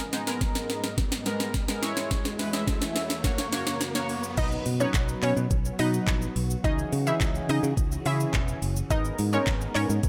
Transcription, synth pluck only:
4.38 4.50 D#4 medium
4.38 4.50 D#5 loud
4.80 5.05 C#4 medium
4.80 5.05 C#5 medium
5.23 5.35 C#4 medium
5.23 5.35 C#5 medium
5.79 5.92 D#4 medium
5.79 5.91 D#5 medium
6.64 6.77 D#4 medium
6.64 6.76 D#5 loud
7.07 7.31 E4 medium
7.07 7.31 E5 medium
7.49 7.62 D#4 medium
7.49 7.61 D#5 medium
8.06 8.46 E4 medium
8.06 8.46 E5 medium
8.91 9.03 D#4 medium
8.91 9.03 D#5 loud
9.33 9.58 C#4 medium
9.33 9.57 C#5 medium
9.75 9.88 C#4 medium
9.75 9.87 C#5 medium

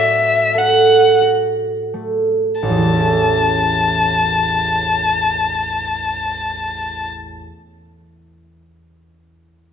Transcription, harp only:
0.00 2.67 A2 soft
0.00 1.92 A3 soft
0.00 1.20 F#4 soft
0.00 0.53 A4 soft
0.55 4.45 A4 soft
1.21 2.67 F#4 soft
1.94 2.83 A3 soft
2.63 7.41 A1 soft
2.69 7.48 E2 soft
2.77 7.56 E3 soft
2.85 7.63 A3 soft
2.93 7.71 C#4 soft
3.00 7.79 E4 soft

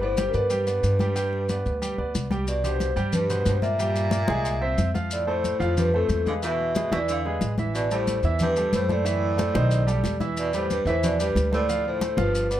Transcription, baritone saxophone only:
0.03 0.26 A2 medium
0.27 0.34 F#2 medium
0.34 2.11 G2 medium
2.47 2.63 B2 medium
2.64 2.95 G2 medium
3.13 3.44 G2 medium
3.47 3.62 G2 medium
3.62 4.90 A#2 medium
5.12 5.27 A2 medium
5.28 5.73 A2 medium
5.77 5.92 G2 medium
5.94 6.24 F2 medium
6.28 6.35 D3 medium
6.44 6.89 B2 medium
6.92 6.99 B2 medium
7.09 7.39 D3 medium
7.75 7.90 B2 medium
7.92 8.22 A2 medium
8.42 8.71 G2 medium
8.75 8.89 A2 medium
8.91 10.18 A2 medium
10.38 10.53 B2 medium
10.55 10.70 A2 medium
10.71 10.86 G2 medium
10.88 10.95 A2 medium
11.03 11.19 B2 medium
11.21 11.51 G2 medium
11.54 11.84 A2 medium
11.88 12.17 A2 medium
12.20 12.60 G2 medium

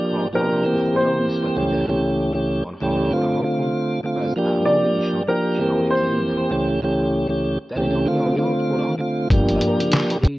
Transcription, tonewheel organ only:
0.00 0.27 F3 medium
0.00 0.28 A#3 medium
0.00 0.28 D4 medium
0.00 0.28 G4 loud
0.33 0.64 F3 medium
0.33 0.63 A#3 medium
0.33 0.65 D4 medium
0.33 0.65 G4 medium
0.64 1.55 E3 medium
0.64 1.57 A#3 medium
0.64 1.58 C4 medium
0.64 1.57 G4 loud
1.55 1.85 C#2 medium
1.55 1.85 E3 medium
1.55 1.86 A3 medium
1.55 1.86 C#4 medium
1.55 1.86 G4 loud
1.87 2.31 C#2 medium
1.87 2.32 E3 medium
1.87 2.32 A3 medium
1.87 2.33 C#4 medium
1.87 2.33 G4 medium
2.33 2.63 C#2 medium
2.33 2.63 E3 medium
2.33 2.63 A3 medium
2.33 2.64 C#4 medium
2.33 2.64 G4 medium
2.81 3.12 C#2 medium
2.81 3.12 E3 medium
2.81 3.10 A3 medium
2.81 3.13 C#4 medium
2.81 3.13 G4 loud
3.11 3.40 D3 medium
3.11 3.40 A3 medium
3.11 3.41 C4 medium
3.11 3.41 F4 loud
3.42 4.00 D3 medium
3.42 4.00 A3 medium
3.42 4.01 C4 medium
3.42 4.01 F4 medium
4.03 4.33 D3 medium
4.03 4.33 A3 medium
4.03 4.33 C4 medium
4.03 4.34 F4 medium
4.36 5.22 F3 medium
4.36 5.22 A#3 medium
4.36 5.23 D4 medium
4.36 5.23 G4 loud
5.28 5.59 F3 medium
5.28 5.58 A#3 medium
5.28 5.60 D4 medium
5.28 5.60 G4 medium
5.59 6.50 E3 medium
5.59 6.52 A#3 medium
5.59 6.53 C4 medium
5.59 6.51 G4 loud
6.50 6.80 C#2 medium
6.50 6.80 E3 medium
6.50 6.80 A3 medium
6.50 6.81 C#4 medium
6.50 6.81 G4 loud
6.82 7.26 C#2 medium
6.82 7.27 E3 medium
6.82 7.27 A3 medium
6.82 7.27 C#4 medium
6.82 7.28 G4 medium
7.28 7.57 C#2 medium
7.28 7.58 E3 medium
7.28 7.58 A3 medium
7.28 7.58 C#4 medium
7.28 7.59 G4 medium
7.75 8.06 C#2 medium
7.75 8.07 E3 medium
7.75 8.05 A3 medium
7.75 8.07 C#4 medium
7.75 8.08 G4 loud
8.06 8.35 D3 medium
8.06 8.35 A3 medium
8.06 8.36 C4 medium
8.06 8.36 F4 loud
8.36 8.94 D3 loud
8.36 8.95 A3 medium
8.36 8.95 C4 medium
8.36 8.96 F4 loud
8.98 9.27 D3 medium
8.98 9.28 A3 medium
8.98 9.28 C4 medium
8.98 9.29 F4 medium
9.31 10.17 F3 medium
9.31 10.17 A#3 medium
9.31 10.18 D4 medium
9.31 10.18 G4 loud
10.22 10.28 F3 medium
10.22 10.28 A#3 medium
10.22 10.28 D4 medium

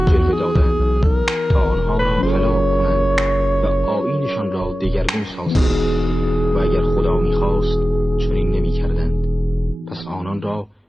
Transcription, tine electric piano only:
0.00 2.16 E3 medium
0.00 2.17 B3 medium
0.00 2.18 D#4 medium
0.00 2.19 F#4 medium
0.00 2.20 G#4 medium
2.18 5.49 F#3 medium
2.18 5.50 C#4 medium
2.22 5.51 F4 medium
2.22 5.53 G#4 medium
2.27 2.31 A4 medium
2.34 5.57 A#4 medium
5.46 9.62 E3 medium
5.51 9.67 B3 medium
5.56 9.71 D#4 medium
5.60 9.76 F#4 medium
5.65 9.81 G#4 medium

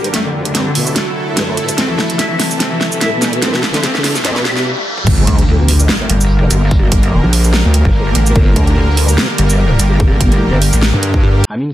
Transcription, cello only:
0.14 0.23 A3 medium
0.25 0.33 D3 medium
0.34 0.44 D3 medium
0.45 0.53 D3 medium
0.55 0.64 C4 medium
0.66 0.74 D3 medium
0.75 0.85 D3 medium
1.78 1.88 C4 medium
1.89 1.97 E3 medium
1.98 2.08 E3 medium
2.10 2.18 E3 medium
2.19 2.29 E4 medium
2.30 2.38 E3 medium
2.40 2.49 E3 medium
2.60 2.70 C4 medium
2.71 2.79 E3 medium
2.81 2.90 E3 medium
2.92 3.00 E3 medium
3.01 3.11 E4 medium
3.13 3.21 E3 medium
3.22 3.32 E3 medium
3.42 3.52 C4 medium
3.54 3.62 E3 medium
3.63 3.73 E3 medium
3.74 3.82 E3 medium
3.84 3.93 C4 loud
3.95 4.03 E3 medium
4.04 4.14 E3 medium
4.15 4.23 E3 medium
4.25 4.34 C4 loud
4.36 4.44 E3 medium
4.45 4.55 C4 loud
4.57 4.64 E3 medium

